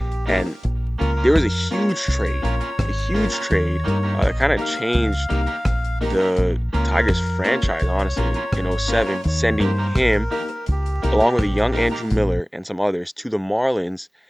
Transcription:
Already playing: fingered electric bass A#1, melodica G4
0.12 closed hi-hat
0.26 clean electric guitar A#3 D#4 G4 A#4, upright piano A#3 D#4 G4 A#4, open hi-hat
0.64 fingered electric bass A#1, closed hi-hat
0.98 fingered electric bass C#2, clean electric guitar A#3 C#4 F4 A#4, upright piano A#3 C#4 F4 A#4, melodica A#4, closed hi-hat
1.17 clean electric guitar A#3 C#4 F4 A#4
1.36 fingered electric bass F2, kick, cross-stick, closed hi-hat
1.53 closed hi-hat
1.71 upright piano A#3 C#4 F4 A#4, clean electric guitar A#3 C#4 F4 A#4, melodica C#5, closed hi-hat
1.89 closed hi-hat
2.07 fingered electric bass C2, closed hi-hat
2.26 closed hi-hat
2.42 fingered electric bass A#1, upright piano A#3 C#4 F4 A#4, clean electric guitar A#3 C#4 F4 A#4, closed hi-hat
2.60 clean electric guitar A#3 C#4 F4 A#4, upright piano F4 A#4, closed hi-hat
2.79 fingered electric bass G#1, kick, cross-stick, closed hi-hat
2.98 closed hi-hat
3.14 upright piano A#3 C#4 F4 A#4, clean electric guitar A#3 C#4 F4 A#4, open hi-hat
3.32 clean electric guitar A#3 C#4 F4 A#4
3.51 fingered electric bass D#2, melodica C#5, closed hi-hat
3.84 fingered electric bass G2, clean electric guitar A#3 D#4 G4 A#4, upright piano A#3 D#4 G4 A#4
3.88 closed hi-hat
4.03 clean electric guitar A#3 D#4 G4 A#4
4.22 fingered electric bass A#1, melodica D#5, kick, cross-stick, closed hi-hat
4.40 closed hi-hat
4.57 clean electric guitar A#3 D#4 G4 A#4, upright piano A#3 D#4 G4 A#4, closed hi-hat
4.61 melodica F5
4.75 closed hi-hat
4.93 fingered electric bass C#2, closed hi-hat
5.12 closed hi-hat
5.29 fingered electric bass C2, clean electric guitar A#3 D#4 G4 A#4, upright piano A#3 D#4 G4 A#4, closed hi-hat
5.46 clean electric guitar A#3 D#4 G4 A#4, closed hi-hat
5.65 fingered electric bass A#1, kick, cross-stick, closed hi-hat
5.85 closed hi-hat
6.01 upright piano A#3 D#4 G4 A#4, clean electric guitar A#3 D#4 G4 A#4, open hi-hat
6.20 clean electric guitar A#3 D#4 G4 A#4
6.37 fingered electric bass A#1, closed hi-hat
6.72 fingered electric bass C#2, upright piano A#3 C#4 F4 A#4, clean electric guitar A#3 C#4 F4 A#4, melodica A#4, closed hi-hat
6.91 clean electric guitar A#3 C#4 F4 A#4
7.08 fingered electric bass F2, kick, cross-stick, closed hi-hat
7.26 closed hi-hat
7.44 upright piano A#3 C#4 F4 A#4, clean electric guitar A#3 C#4 F4 A#4, melodica C#5, cross-stick, closed hi-hat
7.62 kick, closed hi-hat
7.80 fingered electric bass C2, closed hi-hat
7.99 closed hi-hat
8.16 fingered electric bass A#1, upright piano A#3 C#4 F4 A#4, clean electric guitar A#3 C#4 F4 A#4, closed hi-hat
8.34 clean electric guitar A#3 C#4 F4 A#4, closed hi-hat
8.52 fingered electric bass G#1, kick, cross-stick, closed hi-hat
8.71 closed hi-hat
8.88 upright piano A#3 C#4 F4 A#4, clean electric guitar A#3 C#4 F4 A#4, open hi-hat
9.07 clean electric guitar A#3 C#4 F4 A#4
9.24 fingered electric bass D#2, melodica C#5, closed hi-hat
9.59 fingered electric bass G2, upright piano A#3 D#4 G4 A#4, clean electric guitar A#3 D#4 G4 A#4, closed hi-hat
9.65 melodica C5
9.78 clean electric guitar A#3 D#4 G4 A#4
9.95 fingered electric bass A#1, kick, cross-stick, closed hi-hat
10.00 melodica A#4
10.13 closed hi-hat
10.31 clean electric guitar A#3 D#4 G4 A#4, upright piano A#3 D#4 G4 A#4, open hi-hat
10.49 closed hi-hat
10.66 fingered electric bass C#2, closed hi-hat
10.71 melodica G4
10.86 closed hi-hat
11.02 fingered electric bass C2, upright piano A#3 D#4 G4 A#4, clean electric guitar A#3 D#4 G4 A#4, closed hi-hat
11.20 clean electric guitar A#3 D#4 G4 A#4, closed hi-hat
11.39 fingered electric bass A#1, kick, cross-stick, closed hi-hat
11.58 closed hi-hat
11.73 clean electric guitar A#3 D#4 G4 A#4, upright piano A#3 D#4 G4 A#4, open hi-hat
11.91 clean electric guitar A#3 D#4 G4 A#4
12.10 fingered electric bass A#1, closed hi-hat

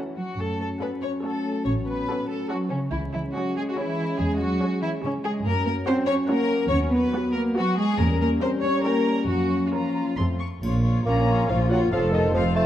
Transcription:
Already playing: cello section E3, bassoon F#3
0.15 cello section F#3, violin section F#4
0.35 double bass section F#2, french horn section F#3 C#4, cello section A3, violin section A4
0.59 cello section A3, violin section A4
0.79 cello section B3, viola section C#4 A4, violin section B4 F#5
1.02 cello section C#4, violin section C#5
1.23 cello section A3, viola section C#4 A4, violin section A4 F#5
1.64 double bass section A1, cello section C#4, violin section C#5
1.86 cello section B3, violin section B4
2.08 viola section C#4 A4, violin section F#5
2.29 cello section A3, violin section A4
2.49 cello section F#3, viola section C#4 A4, violin section F#4 F#5
2.69 cello section C#3, violin section C#4
2.92 double bass section C#2, cello section E3, french horn section G#3 C#4, violin section E4
3.13 cello section E3, violin section E4
3.33 cello section F#3, viola section C#4 G#4, violin section F#4 C#5
3.56 cello section G#3, violin section G#4
3.70 violin section F#4
3.76 cello section E3, viola section C#4 G#4, violin section E4 C#5
4.19 double bass section E2, cello section G#3, violin section G#4
4.39 cello section F#3, violin section F#4
4.61 viola section C#4 G#4, violin section C#5
4.82 cello section E3, violin section E4
5.03 cello section C#3, viola section C#4 G#4, violin section C#4 C#5
5.24 cello section G#3, violin section G#4
5.44 double bass section F#2, french horn section F#3 C#4, cello section A#3, violin section A#4
5.65 cello section A#3, violin section A#4
5.86 cello section C4, viola section C#4 F#4, violin section C5 F#5
6.07 cello section C#4, violin section C#5
6.28 cello section A#3, viola section C#4 F#4, violin section A#4 F#5
6.69 double bass section D#2, french horn section B3, cello section C#4, violin section C#5
6.91 cello section B3, violin section B4
7.13 viola section B3 F#4, violin section F#5
7.33 cello section A#3, violin section A#4
7.55 cello section F#3, viola section B3 F#4, violin section F#4 F#5
7.76 cello section G#3, violin section G#4
7.98 double bass section E2, french horn section G3 C#4, cello section A#3, violin section A#4
8.20 cello section A#3, violin section A#4
8.40 cello section C4, viola section C#4 A#4, violin section C5 G5
8.63 cello section C#4, violin section C#5
8.84 cello section A#3, viola section C#4 A#4, violin section A#4 G5
9.28 double bass section F2, cello section F#3, french horn section A#3, violin section F#4
9.67 violin section F#4
9.73 cello section F3, viola section C#4 A#4, violin section F4 A#5
9.95 violin section A#5
10.17 double bass section F2, french horn section A3 C4, viola section C4 A4, violin section C6
10.39 violin section C#6
10.62 double bass section A#1, tuba A#1, cello section A#2, violin section F4 C#5, triangle
10.84 violin section F4 C#5
11.05 tuba A#1, double bass section A#1, cello section A#2, bassoon A#3, viola section C#4, violin section F4 C#5 A#5
11.28 violin section F4 C#5
11.48 tuba A#1, double bass section A#1, cello section A#2, bassoon F3, viola section F4, violin section F4 C#5 F5
11.70 bassoon F#3, violin section F4 C#5 F#5
11.91 tuba F1, double bass section F1, cello section F2, bassoon F3, violin section F4 C5 F5, viola section A4
12.13 bassoon D#3, violin section F4 C5 D#5
12.34 tuba F1, double bass section F1, cello section F2, bassoon F3, viola section C4, violin section F4 C5 F5
12.55 bassoon A3, violin section F4 C5 A5

